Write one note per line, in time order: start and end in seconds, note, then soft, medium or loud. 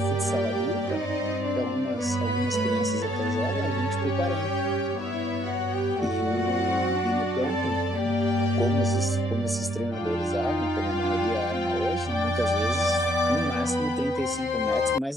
0.00 2.00 G2 medium
0.00 0.89 A#3 medium
0.00 0.89 G4 loud
0.00 1.97 D5 medium
0.00 0.89 G5 medium
0.88 2.00 C4 medium
0.88 1.44 D#4 loud
0.88 1.45 D#5 loud
1.44 2.01 D4 medium
1.44 2.00 D5 medium
2.00 5.94 G2 medium
2.00 2.53 B3 medium
2.00 3.02 B4 loud
2.00 5.95 C#5 medium
2.00 3.05 B5 loud
2.54 3.04 A3 medium
3.04 3.53 B3 medium
3.04 4.02 A4 medium
3.04 4.02 A5 medium
3.54 4.96 C#4 medium
4.02 4.99 G4 loud
4.02 4.99 G5 medium
4.99 5.96 B3 medium
4.99 5.49 E4 loud
4.99 5.47 E5 medium
5.47 5.73 F#4 medium
5.47 5.73 F#5 medium
5.73 5.98 G4 loud
5.73 5.98 G5 medium
5.97 7.95 F#2 medium
5.97 6.47 A3 medium
5.97 7.45 F#4 loud
5.97 9.90 D5 medium
5.97 7.45 F#5 loud
6.47 6.96 C4 medium
6.96 7.45 D4 medium
7.45 7.94 C4 medium
7.45 7.95 A4 loud
7.45 7.95 A5 medium
7.94 9.95 G2 medium
7.94 8.94 A#3 medium
7.94 9.44 G4 medium
7.94 9.44 G5 loud
8.95 9.44 C4 medium
9.44 9.93 A#3 medium
9.94 14.17 F2 medium
9.94 10.44 D4 medium
9.94 12.05 F4 loud
9.94 12.06 F5 medium
9.94 14.13 G5 medium
10.46 10.97 D#4 medium
10.98 11.52 D4 medium
11.53 12.10 C4 medium
12.09 12.64 D4 medium
12.09 13.66 D5 loud
12.09 13.65 D6 loud
12.65 14.18 B3 medium
13.65 14.17 B4 medium
13.65 14.16 B5 medium
14.18 14.98 D#2 medium
14.18 14.68 C4 medium
14.18 14.98 C5 loud
14.18 14.98 G5 medium
14.18 14.98 C6 loud
14.70 14.98 D#4 medium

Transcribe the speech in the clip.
futsal adulta, que algumas, algumas crianças até jogam, é 20 por 40. E, o, e no campo, como esses, como esses treinadores armam, como a maioria arma hoje, muitas vezes, no máximo 35 metros, mas